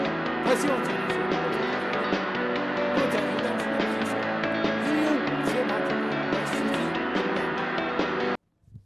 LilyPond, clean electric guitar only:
\new Staff \with { instrumentName = "Clean electric guitar" } { \time 4/4 \key e \dorian \tempo 4 = 144 e8 b8 g8 b8 g8 fis'8 g8 a16 b16 | g,8 a16 b16 fis8 b8 d8 d'8 fis8 b8 | a,8 cis'8 a8 cis'8 e8 d'16 e'16 a8 cis'8 | d8 cis'8 a8 cis'8 a8 e'16 fis'16 a8 cis'8 |
e8 b8 g8 b8 g8 e'16 fis'16 g8 b8 | }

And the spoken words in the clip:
他希望蒋介石能够做出决定。那么，蒋介石当时也批示了，应由我先发制人，但时机应待命令。